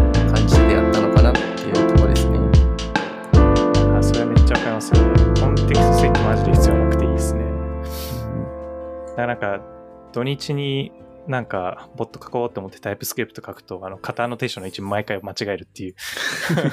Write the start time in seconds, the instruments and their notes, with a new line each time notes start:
Already playing: upright piano F3 A3 A#3 B3 D4 E4
0.14 fingered electric bass A1, cross-stick, closed hi-hat
0.36 closed hi-hat
0.51 fingered electric bass D2, upright piano F3 A3 C4, kick, closed hi-hat
0.56 upright piano E4
0.94 closed hi-hat
1.17 kick, closed hi-hat
1.35 cross-stick, closed hi-hat
1.57 closed hi-hat
1.71 upright piano F3 A3 C4, closed hi-hat
1.76 upright piano E4
1.95 fingered electric bass C2, kick, closed hi-hat
2.16 closed hi-hat
2.54 fingered electric bass A1, kick, closed hi-hat
2.79 closed hi-hat
2.96 cross-stick, closed hi-hat
3.33 fingered electric bass G1, upright piano F3 A3 B3, kick, closed hi-hat
3.37 upright piano D4
3.56 closed hi-hat
3.75 fingered electric bass G1, closed hi-hat
4.14 closed hi-hat
4.36 kick, closed hi-hat
4.55 cross-stick, closed hi-hat
4.91 upright piano F3 A3 B3, kick, closed hi-hat
4.96 upright piano E4
5.15 fingered electric bass A1, kick, closed hi-hat
5.34 fingered electric bass G1, closed hi-hat
5.57 closed hi-hat
5.73 fingered electric bass A1, upright piano F3 A3 B3, closed hi-hat
5.77 upright piano F4
5.98 closed hi-hat
6.14 fingered electric bass G1, cross-stick, closed hi-hat
6.46 upright piano F3
6.52 fingered electric bass D2, upright piano A3, kick
6.58 upright piano C4
6.63 upright piano E4